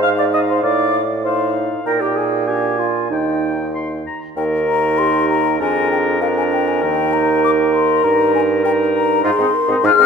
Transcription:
0.00 0.61 G#2 medium
0.00 0.62 D#4 medium
0.00 0.10 F5 medium
0.00 0.63 F5 soft
0.00 0.09 F6 medium
0.18 0.25 D5 medium
0.18 0.24 D6 medium
0.34 0.41 D#5 medium
0.34 0.40 D#6 medium
0.49 0.65 C5 medium
0.49 0.62 C6 medium
0.63 1.69 A2 medium
0.63 1.02 D#4 medium
0.63 1.03 D5 medium
0.63 1.02 F5 soft
0.63 1.02 D6 medium
1.23 1.81 D#4 medium
1.23 1.53 C5 medium
1.23 1.82 F5 medium
1.23 1.53 C6 medium
1.83 3.07 A#2 medium
1.83 2.47 D#4 soft
1.83 2.02 A#4 medium
1.83 2.49 G5 soft
1.83 1.92 A#5 medium
2.01 2.17 G4 medium
2.01 2.07 G5 soft
2.16 2.49 G#4 medium
2.16 2.24 G#5 medium
2.46 3.09 D4 soft
2.46 2.80 G4 medium
2.46 2.79 G5 soft
2.46 3.11 G#5 soft
2.78 3.09 F4 medium
2.78 2.86 F5 soft
3.09 4.04 D#2 soft
3.09 3.72 D#4 soft
3.09 4.03 D#4 soft
3.09 3.73 D#5 soft
3.09 3.67 G5 soft
3.75 3.89 C6 soft
4.07 4.21 A#5 soft
4.36 5.56 D#2 medium
4.36 5.56 D#4 medium
4.36 5.00 A#4 medium
4.36 5.56 A#4 medium
4.36 4.44 G5 medium
4.68 5.00 A#5 medium
4.98 5.58 G4 medium
4.98 5.29 C6 medium
5.29 5.60 A#5 medium
5.59 6.84 F2 medium
5.59 6.20 D4 medium
5.59 6.20 G#4 medium
5.59 6.21 A#4 medium
5.59 5.91 G#5 medium
5.92 5.98 G5 medium
6.21 6.84 D4 medium
6.21 9.20 A#4 medium
6.21 6.81 A#4 medium
6.21 6.27 F5 medium
6.38 6.44 G#5 medium
6.52 6.69 G5 medium
6.68 6.84 G#5 medium
6.82 8.03 D#2 medium
6.82 8.04 D#4 medium
6.82 8.01 A#4 medium
6.82 7.15 G5 medium
7.13 7.43 A#5 medium
7.44 7.51 D6 medium
7.74 8.06 C6 medium
8.04 9.21 G2 medium
8.04 8.63 D#4 medium
8.04 8.63 A#4 medium
8.04 8.34 A#5 medium
8.35 8.41 G#5 medium
8.64 9.23 D#4 medium
8.64 9.23 A#4 medium
8.64 8.72 G5 medium
8.94 9.24 A#5 medium
9.23 9.30 G#2 medium
9.23 9.31 D#4 medium
9.23 9.31 F4 medium
9.23 9.55 G#4 medium
9.23 9.87 C6 medium
9.39 9.46 G#2 medium
9.39 9.47 C4 medium
9.39 9.47 D#4 soft
9.54 9.85 A#4 medium
9.68 9.75 G#2 medium
9.68 9.77 C4 medium
9.68 9.77 D#4 medium
9.83 9.90 G#2 medium
9.83 9.91 D#4 medium
9.83 9.92 F4 medium
9.83 10.06 G#4 medium
9.83 10.06 F6 loud
9.98 10.05 G#2 soft
9.98 10.06 C4 medium
9.98 10.06 D#4 medium

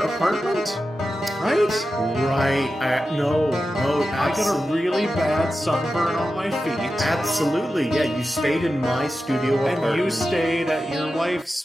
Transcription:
0.00 0.12 D#2 soft
0.00 0.73 A#2 medium
0.00 1.36 D#3 medium
0.07 0.19 A#3 medium
0.07 tabla tin medium
0.13 2.58 D#2 medium
0.20 0.31 G3 medium
0.32 0.42 G#3 medium
0.42 0.54 A#3 medium
0.53 0.65 G#3 medium
0.53 tabla tin medium
0.66 0.76 G3 medium
0.74 3.19 A#2 medium
0.74 tabla na medium
0.99 1.21 G3 medium
0.99 tabla na medium
0.99 tabla ge medium
1.22 1.45 G3 medium
1.36 1.98 D#3 medium
1.45 1.69 G#3 medium
1.45 tabla te medium
1.58 tabla te soft
1.69 2.14 A#3 loud
1.69 tabla ke medium
1.80 tabla te medium
1.92 tabla na medium
1.92 tabla ge medium
1.98 3.81 D#3 medium
2.15 2.29 G#3 medium
2.15 tabla ge soft
2.30 2.37 G#3 medium
2.38 3.03 G3 medium
2.38 tabla na loud
2.38 tabla ge medium
2.58 5.01 D#2 medium
2.58 2.82 D#4 soft
2.83 3.04 D#4 soft
2.83 tabla na medium
3.05 3.27 D#4 soft
3.19 5.62 A#2 medium
3.28 3.51 D#4 soft
3.28 tabla na medium
3.28 tabla ge medium
3.52 3.75 F3 loud
3.75 3.98 G3 loud
3.75 tabla na medium
3.75 tabla ge medium
3.81 4.40 D#3 medium
3.99 4.65 G3 medium
3.99 tabla te medium
4.12 tabla ge medium
4.22 4.44 D#4 soft
4.22 tabla na medium
4.22 tabla ge medium
4.40 6.22 D#3 medium
4.68 4.90 D#4 soft
4.68 tabla tin medium
4.91 5.03 C4 medium
4.91 tabla na medium
5.01 8.81 D#2 medium
5.01 5.15 A#3 medium
5.01 tabla te medium
5.14 5.27 G3 medium
5.14 tabla tin medium
5.14 tabla ge medium
5.26 5.38 G#3 medium
5.26 tabla te medium
5.37 5.49 G3 medium
5.37 tabla na loud
5.37 tabla ge medium
5.61 6.98 A#2 medium
5.61 5.82 D#4 soft
5.72 5.83 C4 loud
5.72 tabla na medium
5.83 5.93 A#3 loud
5.83 tabla te medium
5.94 6.06 G3 medium
5.94 tabla tin medium
5.94 tabla ge medium
6.06 6.17 G#3 medium
6.06 tabla te medium
6.17 6.29 G3 medium
6.17 tabla na medium
6.17 tabla ge medium
6.22 6.84 D#3 medium
6.52 6.64 C4 loud
6.52 tabla na medium
6.64 6.76 A#3 medium
6.64 tabla te medium
6.76 6.89 G3 medium
6.76 tabla tin medium
6.76 tabla ge medium
6.84 7.59 D#3 medium
6.84 tabla te medium
6.90 7.00 G#3 medium
6.98 9.41 A#2 medium
6.98 7.65 G3 medium
6.98 tabla na medium
6.98 tabla ge medium
7.23 7.44 D#4 soft
7.45 7.66 D#4 soft
7.45 tabla na medium
7.59 8.20 D#3 medium
7.69 7.90 D#4 soft
7.91 8.13 D#4 loud
7.91 tabla na medium
7.91 tabla ge medium
8.14 8.35 D#4 soft
8.14 tabla te medium
8.20 10.03 D#3 medium
8.37 8.83 C4 medium
8.37 tabla na medium
8.37 tabla ge medium
8.60 tabla ge medium
8.81 11.24 D#2 medium
8.81 9.29 A#3 medium
8.81 tabla na medium
8.81 tabla ge medium
9.06 tabla te medium
9.29 9.51 G#3 medium
9.29 tabla tin medium
9.41 11.42 A#2 medium
9.51 9.94 G3 medium
9.75 tabla tin medium
9.97 10.19 D#4 soft
9.97 tabla na medium
10.03 10.63 D#3 medium
10.20 10.68 F4 medium
10.20 tabla na medium
10.20 tabla ge medium
10.43 10.65 D#4 soft
10.63 11.42 D#3 medium
10.63 tabla te medium
10.67 10.91 D#4 medium
10.79 tabla te medium
10.90 11.42 C#4 medium
10.90 tabla ke medium
11.01 tabla te medium
11.13 11.34 D#4 soft
11.13 tabla te medium
11.25 11.42 D#2 medium
11.25 tabla te medium
11.36 11.42 D#4 soft
11.36 tabla ke medium

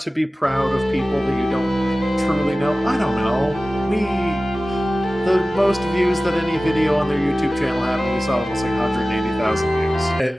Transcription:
0.46 1.38 C2 soft
0.46 1.01 A4 medium
0.99 1.99 E4 soft
0.99 1.53 G4 soft
0.99 1.99 G5 soft
1.51 2.40 C2 soft
1.51 2.03 B4 soft
2.01 3.01 E4 soft
2.01 2.54 C5 soft
2.01 3.01 G5 soft
2.52 3.41 C2 soft
2.52 3.56 A4 soft
3.02 3.53 E4 soft
3.02 3.52 G5 soft
3.53 4.43 C2 soft
3.53 4.03 F4 soft
3.53 4.03 G4 soft
3.53 4.03 G5 soft
4.04 4.57 F4 soft
4.04 5.04 F4 soft
4.04 5.04 G5 soft
4.55 5.43 C2 soft
4.55 5.05 G4 soft
5.04 6.02 F4 soft
5.04 5.56 A4 soft
5.04 6.02 G5 soft
5.54 6.41 C2 soft
5.54 6.56 B4 soft
6.03 6.52 F4 soft
6.03 6.52 G5 soft
6.52 7.39 C2 soft
6.52 7.04 A4 medium
7.00 7.97 E4 soft
7.00 7.52 G4 soft
7.00 7.96 G5 soft
7.50 8.35 C2 soft
7.50 8.00 B4 medium
7.98 8.93 E4 soft
7.98 8.49 C5 soft
7.98 8.92 G5 soft
8.47 9.33 C2 soft
8.47 9.47 A4 medium
8.93 9.44 E4 soft
8.93 9.42 G5 soft
9.43 10.20 E2 soft
9.43 9.92 G4 soft
9.43 9.96 G4 soft
9.43 9.91 C6 soft
9.92 10.20 F4 medium
9.92 10.20 G4 soft
9.92 10.20 C6 soft

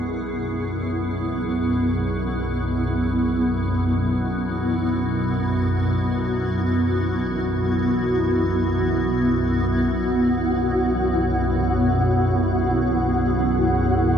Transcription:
0.00 9.82 B1 medium
0.00 9.81 F#2 medium
0.00 14.17 B3 medium
0.00 14.17 E4 medium
0.00 3.89 G#4 medium
3.52 13.18 F#4 medium
9.82 14.17 B1 medium
9.82 14.17 F#2 medium
9.82 14.17 F#4 medium
9.82 14.17 F#5 medium
10.98 14.17 G#4 medium

